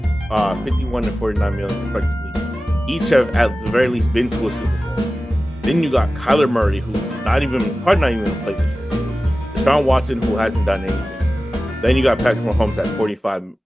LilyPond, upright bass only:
\new Staff \with { instrumentName = "Upright bass" } { \clef bass \time 4/4 \key bes \major \tempo 4 = 183 a,,4 aes,,4 g,,4 a,,4 | bes,,4 c,4 d,4 ees,4 | f,4 d,4 f,8 r8 a,4 | d,4 c,4 bes,,4 d,4 |
ees,4 f,4 g,4 a,4 | bes,4 f,4 a,4 g,4 | f,8 r8 ees,4 d,4 bes,,4 | ees,4 d,4 c,4 d,4 |
e,4 c,8 r8 cis,4 ees,4 | f,4 bes,4 a,4 g,4 | }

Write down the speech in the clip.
uh, 51 and 49 million, respectively. Each have at the very least been to a Super Bowl. Then you got Kyler Murray, who's not even probably not even gonna play this year. Deshaun Watson, who hasn't done anything. Then you got Patrick Mahomes at 45